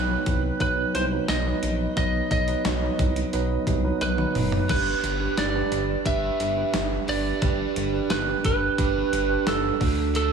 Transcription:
0.00 0.17 B1 medium
0.00 0.09 F#3 medium
0.00 0.09 B3 medium
0.00 0.10 D#4 medium
0.00 0.10 B4 loud
0.00 0.60 B4 medium
0.09 0.53 F#3 medium
0.09 0.54 B3 medium
0.09 0.54 D#4 medium
0.09 0.54 B4 medium
0.26 0.51 C2 medium
0.26 kick loud
0.26 closed hi-hat medium
0.60 0.85 B1 medium
0.60 1.04 F#3 medium
0.60 1.05 B3 medium
0.60 1.05 D#4 medium
0.60 1.05 B4 medium
0.60 0.95 B4 medium
0.60 kick medium
0.60 closed hi-hat medium
0.94 1.19 C2 loud
0.94 1.04 C5 medium
0.94 closed hi-hat medium
1.11 1.41 F#3 medium
1.11 1.41 B3 medium
1.11 1.41 D#4 medium
1.11 1.41 B4 medium
1.28 1.53 B1 loud
1.28 1.96 D#5 loud
1.28 snare loud
1.28 closed hi-hat medium
1.28 tambourine medium
1.45 1.90 F#3 medium
1.45 1.90 B3 medium
1.45 1.90 D#4 medium
1.45 1.90 B4 medium
1.63 1.87 A#1 medium
1.63 closed hi-hat medium
1.96 2.21 B1 loud
1.96 2.41 F#3 medium
1.96 2.41 B3 medium
1.96 2.41 D#4 medium
1.96 2.41 B4 medium
1.96 2.30 D#5 loud
1.96 kick loud
1.96 closed hi-hat medium
2.31 2.55 B1 loud
2.31 4.32 D#5 loud
2.31 kick medium
2.31 closed hi-hat medium
2.47 2.77 F#3 medium
2.47 2.77 B3 medium
2.47 2.78 D#4 medium
2.47 2.78 B4 medium
2.47 closed hi-hat soft
2.65 2.89 B1 loud
2.65 snare loud
2.65 closed hi-hat loud
2.65 tambourine medium
2.81 3.26 F#3 medium
2.81 3.26 B3 medium
2.81 3.26 D#4 medium
2.81 3.27 B4 medium
2.99 3.24 C2 medium
2.99 kick loud
2.99 closed hi-hat medium
3.16 closed hi-hat medium
3.32 3.58 B1 medium
3.32 3.77 F#3 medium
3.32 3.77 B3 medium
3.32 3.78 D#4 medium
3.32 3.78 B4 loud
3.32 closed hi-hat medium
3.67 3.92 C2 medium
3.67 kick medium
3.67 closed hi-hat medium
3.84 4.14 F#3 medium
3.84 4.14 B3 medium
3.84 4.14 D#4 medium
3.84 4.14 B4 loud
4.01 4.26 B1 loud
4.01 4.69 B4 medium
4.01 closed hi-hat medium
4.01 high tom medium
4.18 4.62 F#3 medium
4.18 4.63 B3 medium
4.18 4.63 D#4 medium
4.18 4.63 B4 loud
4.18 mid tom medium
4.35 4.60 F#1 medium
4.35 mid tom medium
4.35 open hi-hat medium
4.52 floor tom medium
4.68 4.94 G1 loud
4.68 6.04 G3 medium
4.68 6.06 D4 medium
4.68 5.14 G4 medium
4.68 5.14 B4 medium
4.68 5.40 B4 loud
4.68 kick loud
4.68 closed hi-hat medium
4.68 crash loud
4.73 6.07 G4 medium
5.03 5.28 G1 loud
5.03 closed hi-hat medium
5.20 5.50 D4 medium
5.20 5.50 G4 medium
5.20 5.50 B4 medium
5.37 5.62 G1 loud
5.37 6.06 D5 loud
5.37 snare loud
5.37 closed hi-hat medium
5.37 tambourine medium
5.54 5.99 D4 medium
5.54 5.99 G4 medium
5.54 5.99 B4 medium
5.72 5.96 G1 loud
5.72 closed hi-hat medium
6.05 6.30 G1 loud
6.05 7.08 G3 medium
6.05 6.50 D4 medium
6.05 7.10 D4 medium
6.05 6.50 G4 medium
6.05 7.06 G4 medium
6.05 6.51 B4 medium
6.05 7.09 E5 loud
6.05 kick loud
6.05 closed hi-hat medium
6.40 6.64 G1 loud
6.40 closed hi-hat medium
6.56 7.01 D4 medium
6.56 7.01 G4 medium
6.56 7.02 B4 medium
6.74 6.99 G1 loud
6.74 snare loud
6.74 closed hi-hat medium
6.74 tambourine medium
7.07 7.33 G1 loud
7.07 7.37 D4 medium
7.07 7.42 D4 soft
7.07 7.42 G4 medium
7.07 7.38 G4 medium
7.07 7.38 B4 medium
7.07 8.07 D5 loud
7.07 open hi-hat medium
7.41 7.67 G1 loud
7.41 8.77 G3 medium
7.41 7.86 D4 medium
7.41 8.79 D4 medium
7.41 7.87 G4 medium
7.41 7.87 B4 medium
7.41 kick loud
7.41 closed hi-hat medium
7.46 8.80 G4 medium
7.76 8.01 G1 loud
7.76 closed hi-hat medium
7.93 8.23 D4 medium
7.93 8.23 G4 medium
7.93 8.23 B4 medium
8.10 8.35 G1 loud
8.10 8.44 B4 medium
8.10 snare loud
8.10 closed hi-hat loud
8.10 tambourine medium
8.27 8.71 D4 medium
8.27 8.72 G4 medium
8.27 8.72 B4 medium
8.45 8.69 G1 loud
8.45 9.48 B4 loud
8.45 kick loud
8.45 closed hi-hat medium
8.78 9.03 G1 loud
8.78 9.80 G3 medium
8.78 9.23 D4 medium
8.78 9.80 D4 medium
8.78 9.23 G4 medium
8.78 9.82 G4 medium
8.78 9.23 B4 medium
8.78 kick loud
8.78 closed hi-hat medium
9.13 9.37 G1 loud
9.13 closed hi-hat medium
9.29 9.74 D4 medium
9.29 9.74 G4 medium
9.29 9.74 B4 medium
9.47 9.71 G1 medium
9.47 10.15 A4 medium
9.47 snare loud
9.47 closed hi-hat medium
9.47 tambourine medium
9.80 10.30 D2 loud
9.80 10.15 A3 soft
9.80 10.15 D4 medium
9.80 10.32 D4 medium
9.80 10.32 F#4 medium
9.80 10.32 A4 medium
9.80 kick loud
9.80 open hi-hat medium
10.14 10.32 D3 medium
10.14 10.32 A3 medium
10.14 10.32 A4 loud
10.14 closed hi-hat medium
10.19 10.32 D4 medium

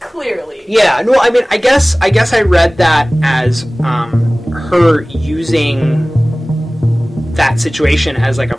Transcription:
1.77 2.00 D#2 medium
2.11 2.25 A#2 medium
2.45 2.67 D#2 medium
2.78 3.10 A#2 medium
3.12 3.44 D#3 medium
3.46 3.78 A#2 medium
3.79 4.02 D#3 medium
4.13 4.36 A#2 medium
4.47 4.70 D#2 medium
4.81 4.94 A#2 medium
5.14 5.37 D#2 medium
5.48 5.80 A#2 medium
5.82 6.14 D#3 medium
6.15 6.47 A#2 medium
6.49 6.72 D#3 medium
6.83 7.06 A#2 medium
7.17 7.39 D#2 medium
7.50 7.64 A#2 medium
7.84 8.07 D#2 medium
8.18 8.50 A#2 medium

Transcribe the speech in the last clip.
clearly. Yeah, no, I mean, I guess I guess I read that as um, her using that situation as like a